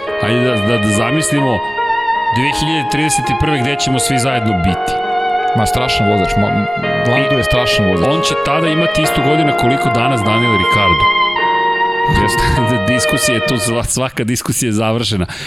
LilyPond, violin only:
\new Staff \with { instrumentName = "Violin" } { \time 12/8 \key ges \lydian \tempo 4. = 54 ees''4. bes''4. aes''4. f''4. | ges''4. f''4. ees''4. des''4 ees''8 | f''4. c'''4. bes''4. ees''4. | }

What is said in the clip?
Ajde da, da, da zamislimo 2031. gde ćemo svi zajedno biti. Ma strašan vozač, Ma, Lando je strašan vozač. On će tada imati isto godina koliko danas Daniel Ricardo. Jeste. diskusija je tu, svaka diskusija je završena.